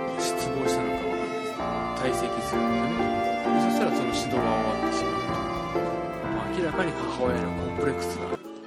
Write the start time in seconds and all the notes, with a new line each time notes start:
Already playing: A1 C4 F4 G4 A4 C5
0.17 F4 A4 E5
0.64 C4 F4 A4 F5
1.12 F4 A4 E5
1.58 A#1 F4 D5
2.05 F4 G4
2.52 A#3 F4 G4
2.98 D4 F4 G4 F5
3.44 A#3 F4 G4 G5
3.90 F4 G4 F5
4.36 A#1 G4 D5
4.82 E4 G4
5.27 A1 F4
5.74 E4 F4 A4 C5
6.23 C2 E4
6.73 G4 A#4
7.23 F2 F4 A4
7.78 F4 A4
8.29 C4 F4 A4 C5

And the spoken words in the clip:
失望したのか分かんないですけども退席するんですよね。そしたらその指導は終わってしまうと。まあ、明らかに母親のコンプレックスがある